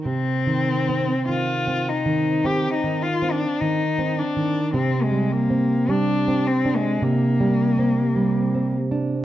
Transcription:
X:1
M:4/4
L:1/16
Q:1/4=52
K:Cm
V:1 name="Cello"
C4 F2 E2 G E F D E2 D2 | C A, B,2 D2 C A, B,6 z2 |]
V:2 name="Nylon-string guitar" clef=bass
(3C,2 E,2 C2 (3E,2 C2 E,2 (3C2 E,2 C2 (3E,2 C2 E,2 | (3C,2 G,2 C2 (3G,2 C2 D2 (3C,2 G,2 C2 (3G,2 C2 D2 |]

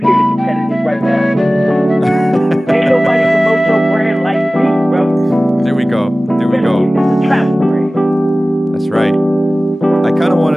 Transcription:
X:1
M:4/4
L:1/16
Q:"Swing 16ths" 1/4=91
K:Edor
V:1 name="Flute"
b2 g2 e c c2 d3 e f2 z2 | e8- e2 e3 z3 | z16 | z16 |]
V:2 name="Tine electric piano"
[C,G,A,B,E]6 [C,G,A,B,E]2 [C,D,F,A,F]2 [D,F,A,CF]4 [E,G,B,DG] z | [E,G,B,DG]6 [E,G,B,DG]4- [E,G,B,DG] [E,G,B,DG] [E,G,B,DG]2 [E,G,B,DG]2 | [C,G,A,B,E]6 [C,G,A,B,E]2 [D,F,A,CF]2 [D,F,A,CF]4 [E,G,B,DG] z | [E,G,B,DG]6 [E,G,B,DG]4- [E,G,B,DG] [E,G,B,DG] [E,G,B,DG]2 [E,G,B,DG]2 |]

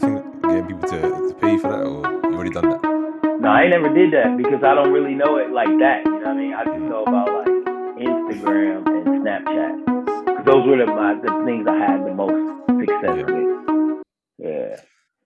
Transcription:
X:1
M:7/4
L:1/8
Q:1/4=149
K:G#m
V:1 name="Synth arpeggio sound"
C2 E2 F F2 E C2 F E2 E | D2 D C2 D2 B, G F F2 D2 | D2 D C2 D2 B, G F F2 E2 | D2 D C2 D2 B, G F F2 D2 |
D2 D C2 D2 B, G F F2 D2 |]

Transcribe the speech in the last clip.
think getting people to, to pay you for that, or you already done that? No, I never did that because I don't really know it like that. You know what I mean? I just mm. know about like Instagram and Snapchat because those were the my the things I had the most success yeah. with. Yeah,